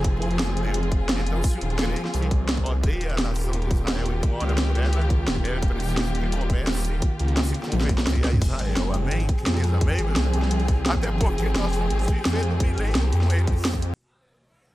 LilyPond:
<<
  \new Staff \with { instrumentName = "String section" } { \time 4/4 \key f \minor \tempo 4 = 172 <f c' f' aes'>1~ | <f c' f' aes'>1 | <ees bes f' g'>1~ | <ees bes f' g'>1~ |
<ees bes f' g'>1~ | <ees bes f' g'>1 | <f c' g' aes'>1~ | <f c' g' aes'>1~ |
<f c' g' aes'>1~ | <f c' g' aes'>1 | }
  \new Staff \with { instrumentName = "Detuned saw bass" } { \clef bass \time 4/4 \key f \minor f,,1 | r8 ees,,4 r8 c,2 | ees,,1 | r8 des,4 des,4. ees,,4 |
ees,,1 | r8 des,4 r8 bes,,4 des,4 | f,,8 aes,,8 f,,4 aes,,8 r8 f,4~ | f,8 aes,,8 c,8 c,2~ c,8 |
f,,8 aes,,8 f,,4 aes,,8 r8 f,4~ | f,8 aes,,8 c,8 f,4 f,4. | }
  \new DrumStaff \with { instrumentName = "Drums" } \drummode { \time 4/4 <hh bd>8 hh16 hh16 <hh sn>8 hh8 hh16 hh16 <hh bd>8 <hh sn>16 sn16 hh8 | <hh bd>8 hh16 hh16 <hh sn>8 hh16 sn16 hh16 hh16 <hh bd>8 <hh sn>16 <hh bd>16 hh8 | <hh bd>8 hh16 hh16 <hh sn>8 hh8 hh16 hh16 <hh bd>8 <hh sn>16 sn16 hh8 | <hh bd>8 hh16 hh16 <hh sn>8 hh16 sn16 hh16 hh16 <hh bd>8 <hh sn>16 bd16 hh8 |
<hh bd>8 hh16 hh16 <hh sn>8 hh8 hh16 hh16 <hh bd>8 <hh sn>16 sn16 hh8 | <hh bd>8 hh16 hh16 <hh sn>8 hh16 sn16 <hh tommh>16 <hh sn>16 <hh bd>16 sn16 <hh sn>16 <hh bd>16 <hh sn>16 toml16 | <cymc hh bd>8 hh8 <hh sn>8 hh8 hh16 hh16 <hh bd>8 <hh sn>16 sn16 hh8 | <hh bd>8 hh8 <hh sn>8 hh16 sn16 hh16 hh16 <hh bd>8 <hh sn>16 bd16 hh8 |
<hh bd>8 hh8 <hh sn>8 hh8 hh16 hh16 <hh bd>8 <hh sn>16 sn16 hh8 | <hh bd>8 hh8 <hh sn>8 hh16 sn16 hh16 hh16 <hh bd>8 <hh sn>16 <hh bd>16 hh8 | }
>>